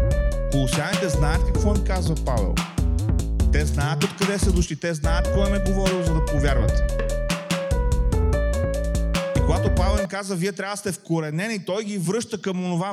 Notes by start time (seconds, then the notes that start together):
0.01 B2
0.11 E1 D5, kick, closed hi-hat
0.32 C#5, closed hi-hat
0.52 D5, closed hi-hat
0.73 snare, clap, closed hi-hat
0.93 C#5, snare, clap, closed hi-hat
1.13 E1 B4, kick, closed hi-hat
1.34 E1, kick, closed hi-hat
1.55 E2 A4, kick, closed hi-hat
1.65 kick
1.75 A1, kick, closed hi-hat
1.96 E2, closed hi-hat
2.06 A1, kick
2.17 closed hi-hat
2.27 closed hi-hat
2.37 A1, closed hi-hat
2.58 snare, clap, closed hi-hat
2.78 E2, kick, closed hi-hat
2.99 A2, closed hi-hat
3.09 E2, kick
3.19 A1, kick, closed hi-hat
3.40 D2, kick, closed hi-hat
3.60 closed hi-hat
3.67 closed hi-hat
3.74 closed hi-hat
3.81 D3, closed hi-hat
4.01 snare, clap, closed hi-hat
4.22 snare, clap, closed hi-hat
4.42 D2, kick, closed hi-hat
4.49 closed hi-hat
4.56 closed hi-hat
5.04 E1 D5, kick, closed hi-hat
5.25 E2 C#5, closed hi-hat
5.35 E1, kick
5.45 D5, closed hi-hat
5.56 closed hi-hat
5.66 E1, closed hi-hat
5.86 C#5, snare, clap, closed hi-hat
6.07 E1 B4, kick, closed hi-hat
6.27 D5, closed hi-hat
6.38 E1, kick
6.48 C#5, kick, closed hi-hat
6.58 B2
6.68 E1 D5, kick, closed hi-hat
6.89 C#5, closed hi-hat
6.99 cross-stick
7.09 D5, closed hi-hat
7.30 snare, clap, closed hi-hat
7.51 C#5, snare, clap, closed hi-hat
7.71 E1 B4, kick, closed hi-hat
7.92 E1, kick, closed hi-hat
8.12 E2 A4, kick, closed hi-hat
8.23 kick
8.33 A1 D5, kick, closed hi-hat
8.53 E2 C#5, closed hi-hat
8.64 A1, kick
8.74 D5, closed hi-hat
8.84 closed hi-hat
8.95 A1, closed hi-hat
9.15 C#5, snare, clap, closed hi-hat
9.35 E2 B4, kick, closed hi-hat
9.56 A2 D5, closed hi-hat
9.67 E2, kick
9.77 D2 C#5, kick, closed hi-hat
9.97 D5, closed hi-hat